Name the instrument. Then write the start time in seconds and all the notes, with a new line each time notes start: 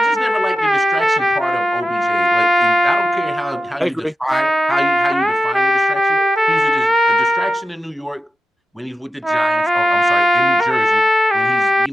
cornet
Already playing: A#4
0.16 A4
0.57 G4
1.00 A4
1.20 G4
1.40 F4
1.82 F4
4.30 D#4
4.71 F4
5.13 A4
5.54 G4
5.95 G4
6.37 A4
6.78 A#4
9.25 D#4
9.67 F4
10.61 A#4
10.71 A4
11.31 G4